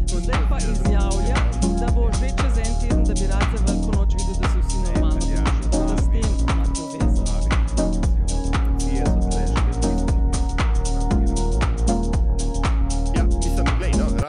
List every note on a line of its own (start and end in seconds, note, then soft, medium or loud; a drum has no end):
0.00 0.19 D#1 medium
0.00 0.83 F#3 medium
0.00 2.86 F#3 medium
0.00 0.83 G#3 medium
0.00 0.83 C#4 medium
0.00 0.83 F4 medium
0.00 2.86 C#5 medium
0.00 2.86 F5 medium
0.00 2.86 G#5 medium
0.08 open hi-hat loud
0.08 cabasa medium
0.23 0.32 D#1 medium
0.23 closed hi-hat medium
0.23 cabasa soft
0.33 kick loud
0.33 clap loud
0.33 closed hi-hat medium
0.33 cabasa soft
0.49 0.83 D#1 medium
0.60 open hi-hat loud
0.60 cabasa medium
0.75 closed hi-hat medium
0.75 cabasa soft
0.85 1.28 D#1 medium
0.85 1.59 F#3 medium
0.85 1.60 G#3 medium
0.85 1.60 C#4 medium
0.85 1.60 F4 loud
0.85 kick loud
0.85 closed hi-hat medium
0.85 cabasa soft
1.00 cabasa soft
1.11 open hi-hat loud
1.11 cabasa loud
1.26 1.64 A#1 medium
1.26 closed hi-hat medium
1.26 cabasa soft
1.36 kick loud
1.36 clap loud
1.36 closed hi-hat medium
1.36 cabasa medium
1.52 cabasa soft
1.62 1.99 D#1 medium
1.62 2.88 F#3 medium
1.62 2.88 G#3 medium
1.62 2.88 C#4 medium
1.62 2.88 F4 medium
1.62 open hi-hat loud
1.62 cabasa medium
1.77 closed hi-hat soft
1.77 cabasa soft
1.88 kick loud
1.88 closed hi-hat medium
1.88 cabasa medium
2.03 2.24 D#1 medium
2.13 kick medium
2.13 clap soft
2.13 open hi-hat loud
2.13 cabasa loud
2.28 2.37 D#1 medium
2.28 closed hi-hat soft
2.28 cabasa soft
2.39 kick loud
2.39 clap loud
2.39 closed hi-hat medium
2.39 cabasa soft
2.54 2.88 D#1 medium
2.54 cabasa soft
2.64 open hi-hat loud
2.64 cabasa medium
2.80 closed hi-hat soft
2.80 cabasa soft
2.90 3.33 D#1 medium
2.90 3.65 F#3 medium
2.90 3.65 A#3 medium
2.90 11.07 C#4 medium
2.90 3.65 C#4 medium
2.90 3.65 D#4 medium
2.90 6.97 D#5 medium
2.90 4.93 A#5 medium
2.90 kick loud
2.90 closed hi-hat medium
2.90 cabasa medium
3.05 cabasa soft
3.16 open hi-hat loud
3.16 cabasa medium
3.31 3.69 A#1 medium
3.31 closed hi-hat soft
3.31 cabasa soft
3.41 kick loud
3.41 clap loud
3.41 closed hi-hat medium
3.41 cabasa medium
3.57 cabasa soft
3.67 4.04 D#1 medium
3.67 4.93 F#3 medium
3.67 4.93 A#3 medium
3.67 4.93 C#4 medium
3.67 4.93 D#4 medium
3.67 open hi-hat loud
3.67 cabasa loud
3.83 closed hi-hat soft
3.83 cabasa soft
3.93 kick loud
3.93 closed hi-hat medium
3.93 cabasa medium
4.08 4.29 D#1 medium
4.19 open hi-hat loud
4.19 cabasa medium
4.34 4.42 D#1 medium
4.34 closed hi-hat soft
4.34 cabasa soft
4.44 kick loud
4.44 clap loud
4.44 closed hi-hat medium
4.44 cabasa medium
4.59 4.93 D#1 medium
4.69 open hi-hat loud
4.69 cabasa medium
4.85 closed hi-hat soft
4.85 cabasa soft
4.95 5.38 D#1 medium
4.95 5.70 F#3 medium
4.95 5.70 A#3 medium
4.95 5.70 C#4 medium
4.95 5.70 D#4 loud
4.95 6.98 B5 medium
4.95 kick loud
4.95 closed hi-hat medium
4.95 cabasa medium
5.11 cabasa soft
5.21 open hi-hat loud
5.21 cabasa medium
5.36 5.74 A#1 medium
5.36 closed hi-hat soft
5.36 cabasa soft
5.46 kick loud
5.46 clap loud
5.46 closed hi-hat medium
5.46 cabasa medium
5.62 cabasa soft
5.72 6.09 D#1 medium
5.72 6.98 F#3 medium
5.72 6.98 A#3 medium
5.72 6.98 C#4 medium
5.72 6.98 D#4 medium
5.72 open hi-hat loud
5.72 cabasa medium
5.88 closed hi-hat soft
5.88 cabasa soft
5.98 kick loud
5.98 closed hi-hat medium
5.98 cabasa soft
6.13 6.34 D#1 medium
6.23 kick medium
6.23 clap soft
6.23 open hi-hat loud
6.23 cabasa medium
6.38 6.48 A#1 medium
6.38 closed hi-hat soft
6.38 cabasa soft
6.49 kick loud
6.49 clap loud
6.49 closed hi-hat medium
6.49 cabasa medium
6.64 6.73 D#1 medium
6.64 cabasa soft
6.75 open hi-hat loud
6.75 cabasa loud
6.90 closed hi-hat soft
6.90 cabasa soft
7.00 7.43 D#1 medium
7.00 7.75 F#3 medium
7.00 7.75 A#3 medium
7.00 7.75 C#4 medium
7.00 7.75 D#4 loud
7.00 14.23 A#4 medium
7.00 11.07 F#5 medium
7.00 9.04 G#5 medium
7.00 kick loud
7.00 closed hi-hat medium
7.00 cabasa medium
7.16 cabasa soft
7.26 open hi-hat loud
7.26 cabasa medium
7.41 7.79 A#1 medium
7.41 closed hi-hat soft
7.41 cabasa soft
7.51 kick loud
7.51 clap loud
7.51 closed hi-hat medium
7.51 cabasa soft
7.68 cabasa soft
7.77 8.15 D#1 medium
7.77 9.03 F#3 medium
7.77 9.03 A#3 medium
7.77 9.03 C#4 medium
7.77 9.03 D#4 medium
7.77 open hi-hat loud
7.77 cabasa medium
7.93 closed hi-hat soft
7.93 cabasa soft
8.03 kick loud
8.03 closed hi-hat medium
8.03 cabasa medium
8.19 8.39 D#1 medium
8.28 open hi-hat loud
8.28 cabasa medium
8.44 8.53 D#1 medium
8.44 closed hi-hat soft
8.44 cabasa soft
8.54 kick loud
8.54 clap loud
8.54 closed hi-hat medium
8.54 cabasa medium
8.70 9.03 D#1 medium
8.80 open hi-hat loud
8.80 cabasa medium
8.95 closed hi-hat medium
8.95 cabasa soft
9.05 9.48 D#1 loud
9.05 9.80 F#3 medium
9.05 9.80 A#3 medium
9.05 9.80 C#4 medium
9.05 9.80 D#4 loud
9.05 11.09 A#5 medium
9.05 kick loud
9.05 closed hi-hat medium
9.05 cabasa medium
9.22 cabasa soft
9.31 open hi-hat loud
9.31 cabasa medium
9.47 9.84 A#1 medium
9.47 closed hi-hat soft
9.47 cabasa soft
9.56 kick loud
9.56 clap loud
9.56 closed hi-hat medium
9.56 cabasa soft
9.73 cabasa soft
9.82 10.20 D#1 medium
9.82 11.08 F#3 medium
9.82 11.08 A#3 medium
9.82 11.08 C#4 medium
9.82 11.09 D#4 medium
9.82 open hi-hat loud
9.82 cabasa medium
9.98 closed hi-hat soft
9.98 cabasa soft
10.08 kick loud
10.08 closed hi-hat medium
10.08 cabasa medium
10.24 10.44 D#1 medium
10.33 kick medium
10.33 clap soft
10.33 open hi-hat loud
10.33 cabasa medium
10.49 10.58 D#1 medium
10.49 closed hi-hat medium
10.49 cabasa soft
10.59 kick loud
10.59 clap loud
10.59 closed hi-hat medium
10.59 cabasa soft
10.75 11.08 D#1 medium
10.75 cabasa soft
10.85 open hi-hat loud
10.85 cabasa medium
11.00 closed hi-hat soft
11.00 cabasa soft
11.10 11.53 D#1 medium
11.10 11.85 G#3 medium
11.10 11.85 A#3 medium
11.10 11.85 C#4 medium
11.10 14.23 C#4 medium
11.10 11.86 F4 medium
11.10 14.23 F5 medium
11.10 13.14 G#5 medium
11.10 kick loud
11.10 closed hi-hat medium
11.10 cabasa soft
11.27 cabasa soft
11.36 open hi-hat medium
11.36 cabasa medium
11.52 11.89 A#1 medium
11.52 closed hi-hat soft
11.52 cabasa soft
11.62 kick loud
11.62 clap loud
11.62 closed hi-hat medium
11.62 cabasa soft
11.78 cabasa soft
11.87 12.25 D#1 medium
11.87 13.13 G#3 medium
11.87 13.13 A#3 medium
11.87 13.14 C#4 medium
11.87 13.14 F4 medium
11.87 open hi-hat loud
11.87 cabasa medium
12.03 closed hi-hat medium
12.03 cabasa soft
12.13 kick loud
12.13 closed hi-hat medium
12.13 cabasa soft
12.29 12.50 D#1 medium
12.39 open hi-hat medium
12.39 cabasa medium
12.54 12.63 D#1 medium
12.54 closed hi-hat soft
12.54 cabasa soft
12.64 kick loud
12.64 clap loud
12.64 closed hi-hat medium
12.64 cabasa soft
12.80 13.13 D#1 medium
12.90 open hi-hat medium
12.90 cabasa medium
13.06 closed hi-hat medium
13.06 cabasa soft
13.15 13.58 D#1 medium
13.15 13.90 G#3 medium
13.15 13.90 A#3 medium
13.15 13.91 C#4 medium
13.15 13.91 F4 loud
13.15 14.23 A#5 medium
13.15 kick loud
13.15 closed hi-hat medium
13.15 cabasa soft
13.31 cabasa soft
13.42 open hi-hat loud
13.42 cabasa medium
13.56 13.94 A#1 medium
13.56 closed hi-hat medium
13.56 cabasa soft
13.67 kick loud
13.67 clap loud
13.67 closed hi-hat medium
13.67 cabasa medium
13.83 cabasa soft
13.93 14.23 D#1 medium
13.93 14.23 G#3 medium
13.93 14.23 A#3 medium
13.93 14.23 C#4 medium
13.93 14.23 F4 medium
13.93 kick medium
13.93 open hi-hat medium
13.93 cabasa medium
14.08 closed hi-hat medium
14.08 cabasa soft
14.19 kick loud
14.19 closed hi-hat medium
14.19 cabasa soft